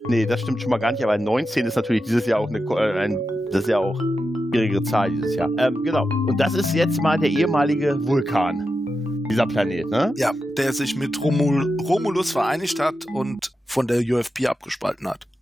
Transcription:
\new Staff \with { instrumentName = "Marimba" } { \time 3/4 \key e \mixolydian \tempo 4 = 80 << { r4 cis''8 r4. | r4 cis''8 r8. e'8 r16 | r4 a'8 r8. bis8 r16 | r4 gis'8 r4. |
r4 a'8 r4. | r8 fis'8. r4. r16 | } \\ { a,16 b'16 cis'16 b'8 b'16 cis''16 b'16 cis''16 b'16 cis'16 b'16 | d16 fis'16 cis'16 fis'8 fis'16 gis'16 fis'16 c8 b16 e'16 | ais,16 d'16 a16 d'8 d'16 e'16 d'16 gis,8 g16 bis16 | e16 d'16 gis16 d'8 d'16 e'16 d'16 gis'16 d'16 gis16 d'16 |
b,16 d'16 a16 d'8 d'16 e'16 d'16 a'16 d'16 a16 d'16 | e4 e'8 fis'8 e'8 gis8 | } >> }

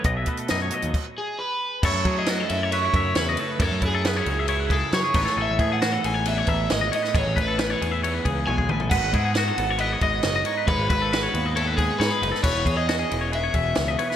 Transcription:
<<
  \new Staff \with { instrumentName = "Overdriven electric guitar" } { \time 4/4 \key fis \dorian \tempo 4 = 136 b'2~ b'8 gis'8 b'4 | cis''8. dis''8. e''8 cis''4 b'4 | a'8 gis'2 a'8 cis''4 | e''8. fis''8. gis''8 e''4 dis''8 dis''8 |
cis''8 b'2 r8 gis''4 | fis''4 fis''4 dis''8 dis''8 dis''4 | b'8 b'4. a'8 gis'8 b'4 | cis''8. dis''4~ dis''16 e''2 | }
  \new Staff \with { instrumentName = "Clean electric guitar" } { \time 4/4 \key fis \dorian dis''16 e''16 b'16 a'16 dis''16 cis''16 dis''8 r2 | a'8 gis'16 gis'16 fis'16 a'8 cis''16 b'16 cis''16 e''8 cis''16 dis''16 cis''16 b'16 | cis''8 b'16 a'16 b'16 cis''8 e''16 cis''16 b'16 gis'8 cis''16 gis'16 b'16 a'16 | a'8 gis'16 gis'16 fis'16 a'8 cis''16 b'16 cis''16 e''8 cis''16 dis''16 cis''16 b'16 |
cis''8 b'16 a'16 b'16 cis''8 e''16 cis''16 b'16 gis'8 cis''16 gis'16 b'16 a'16 | b'8 gis'16 gis'16 fis'16 a'8 cis''16 b'16 cis''16 dis''8 cis''16 dis''16 cis''16 b'16 | cis''8 b'16 a'16 b'16 cis''8 dis''16 cis''16 b'16 gis'8 cis''16 gis'16 b'16 a'16 | b'8 gis'16 gis'16 fis'16 gis'8 cis''16 b'16 cis''16 e''8 cis''16 dis''16 cis''16 b'16 | }
  \new Staff \with { instrumentName = "Clean electric guitar" } { \time 4/4 \key fis \dorian << { r8 a8 dis'4 r2 | <fis a cis' e'>8 e'8 b16 cis'8. e'4. a8 | r8 e'8 b16 cis'8. e'4. <e gis b gis'>8 | gis'8 b4 gis'4. gis8 r8 |
gis'8 b4 gis'4. gis8 r8 | <b dis' fis'>8 e'16 fis'16 fis'4 e'16 fis'4~ fis'16 dis'8 | r8 fis'8 fis'4 e'16 fis'4~ fis'16 dis'8 | r8 gis'8 cis'4 gis'4. b8 | } \\ { b,4. fis8 r2 | fis,4. fis4 cis4. | fis,4. fis4 cis4 a,8~ | a,4 e4 e,4. a,8~ |
a,4 e4 e,4. a,8 | gis,4. b4 gis,4. | gis,4. b4 gis,4. | e,4. e4 b,4. | } >> }
  \new Staff \with { instrumentName = "Picked electric bass" } { \clef bass \time 4/4 \key fis \dorian b,,8 r8 fis,8 r16 dis,16 r2 | fis,16 fis,16 fis4 fis,4 fis,8 e,8 r8 | fis,16 fis,16 fis,4 cis,4. fis16 r16 a,,16 r16 | a,,16 a,,16 a,4 a,,4 a,,8 gis,,8 r8 |
a,,16 a,,16 a,,4 e,4 cis,8 b,,8 a,,8 | gis,,16 gis,,16 gis,4 gis,,4 gis,,8 fis,,8 r8 | gis,,16 gis,,16 gis,,4 dis,4. gis,16 r16 fis,,16 r16 | e,,16 e,,16 e,4 e,,4 e,,8 cis,8 r8 | }
  \new DrumStaff \with { instrumentName = "Drums" } \drummode { \time 4/4 <hh bd>8 <hh bd>16 hh16 <hh sn>8 hh16 hh16 <cymc bd>4 r4 | <cymc bd>8 <bd cymr>8 <cymr sn>8 cymr8 cymr8 <bd cymr>8 <cymr sn>8 cymr8 | <bd cymr>8 <bd cymr>8 <cymr sn>8 cymr8 cymr8 <bd cymr>8 <cymr sn>8 <cymc bd>16 sn16 | r8 <bd cymr>8 <cymr sn>8 cymr8 cymr8 <bd cymr>8 <cymr sn>8 cymr16 sn16 |
<bd cymr>8 <bd cymr>8 <cymr sn>8 cymr8 cymr8 <bd cymr>8 tommh16 bd16 toml16 tomfh16 | <cymc bd>8 <bd cymr>8 <cymr sn>8 cymr8 cymr8 <bd cymr>8 <cymr sn>8 cymr8 | <bd cymr>8 <bd cymr>8 <cymr sn>8 cymr8 cymr8 <bd cymr>8 <cymr sn>8 cymr16 sn16 | <cymc bd>8 <bd cymr>8 <cymr sn>8 cymr8 cymr8 <bd cymr>8 <cymr sn>8 cymr16 sn16 | }
>>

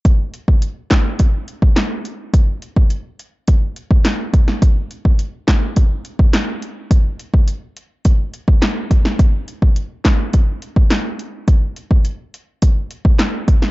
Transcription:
\new DrumStaff \with { instrumentName = "Drums" } \drummode { \time 4/4 \tempo 4 = 105 <hh bd>8 hh16 bd16 hh8 <hc hh bd sn>8 <hh bd>8 hh16 bd16 <hc hh sn>8 hh8 | <hh bd>8 hh16 bd16 hh8 hh8 <hh bd>8 hh16 bd16 <hc hh sn>8 <hh bd>16 sn16 | <hh bd>8 hh16 bd16 hh8 <hc hh bd sn>8 <hh bd>8 hh16 bd16 <hc hh sn>8 hh8 | <hh bd>8 hh16 bd16 hh8 hh8 <hh bd>8 hh16 bd16 <hc hh sn>8 <hh bd>16 sn16 |
<hh bd>8 hh16 bd16 hh8 <hc hh bd sn>8 <hh bd>8 hh16 bd16 <hc hh sn>8 hh8 | <hh bd>8 hh16 bd16 hh8 hh8 <hh bd>8 hh16 bd16 <hc hh sn>8 <hh bd>16 sn16 | }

